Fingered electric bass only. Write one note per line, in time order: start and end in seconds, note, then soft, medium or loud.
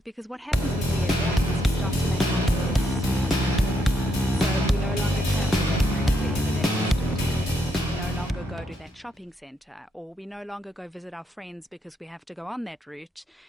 0.53 0.73 E1 medium
0.81 1.01 E1 medium
1.09 1.29 E1 medium
1.37 1.57 E1 medium
1.65 1.85 E1 medium
1.93 2.13 E1 medium
2.21 2.40 B1 medium
2.48 2.68 E1 medium
2.75 2.95 C2 medium
3.03 3.23 C2 medium
3.31 3.51 C2 medium
3.58 3.78 C2 medium
3.86 4.06 C2 medium
4.15 4.34 C2 medium
4.42 4.62 C2 medium
4.69 4.89 G1 medium
4.98 5.17 G1 medium
5.26 5.45 G1 medium
5.54 5.73 G1 medium
5.80 6.08 C#2 medium
6.08 6.28 D2 medium
6.36 6.56 D2 medium
6.64 6.84 A2 medium
6.91 7.11 E1 medium
7.19 7.39 E1 medium
7.47 7.67 E1 medium
7.75 7.95 E1 medium
8.02 8.22 E1 medium
8.30 8.50 B1 medium
8.58 8.78 B1 medium
8.86 9.06 B1 medium
9.14 9.34 B1 medium